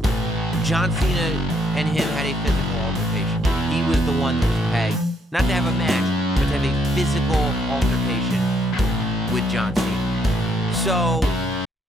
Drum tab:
HH |o-o-o-o-o-o-o-o-|o-o-o-o-o-o-o-o-|o-o-o-o-o-o-o-o-|
SD |--------o-------|-------oo-------|--------o-------|
BD |o---o-----o---o-|o-o---o---o---o-|o---o-----o---o-|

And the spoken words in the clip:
John Cena and him had a physical altercation. He was the one that was pegged, not to have a match, but to have a physical altercation with John Cena. So,